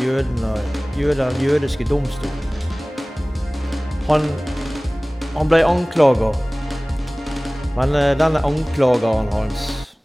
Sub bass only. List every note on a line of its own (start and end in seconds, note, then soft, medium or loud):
0.19 0.92 C2 loud
0.93 1.13 C2 loud
1.12 1.20 D#1 medium
1.30 1.66 F2 medium
1.68 1.84 D#1 medium
1.86 2.41 F1 loud
2.42 2.62 C2 loud
2.61 2.69 F2 loud
2.71 2.78 A#1 medium
3.17 3.90 C2 loud
3.91 4.11 C2 medium
4.10 4.19 D#1 medium
4.29 4.49 F2 medium
4.47 4.67 F1 medium
4.66 4.74 G#1 medium
4.84 5.39 A#1 loud
5.40 5.49 F1 loud
5.59 5.68 F1 medium
5.69 5.77 D#2 medium
6.15 6.88 F1 loud
6.89 7.09 F1 loud
7.08 7.17 G#1 medium
7.26 7.62 F1 medium
7.64 7.81 G#1 medium
7.82 8.37 A#1 loud
8.38 8.47 F1 medium
8.57 8.66 F1 loud
8.66 8.75 D#2 medium
9.13 9.85 F1 loud